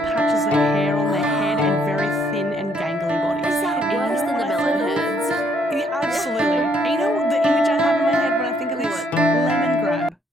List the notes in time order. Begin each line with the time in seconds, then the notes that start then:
Already playing: A#2 D4 E4 E5
0.17 D4
0.51 D3 E4
0.57 D5
1.18 F5
1.23 D4
1.28 E5
1.58 D3 E4
1.64 D5
1.98 F4
2.75 E4 E5
3.09 D4
3.43 D4
3.48 D5
3.65 F5
3.81 E4
3.86 E5
4.08 D5
4.25 F5
4.47 E5
4.58 D4
4.64 D5
4.80 A#4
4.96 E4
5.01 A4
5.17 A#4
5.30 F4
5.37 D5
5.54 E5
5.71 D5
5.88 E5
6.02 E4
6.07 F5
6.25 E5
6.39 D4
6.44 D5
6.64 F5
6.74 E4
6.83 E5
6.98 D5
7.11 E5
7.44 D4
7.79 E4
8.13 F4
8.84 E4
9.12 E3
9.16 D4 E5
9.34 D5
9.48 E4 F5
9.65 E5
9.84 D5
9.99 F5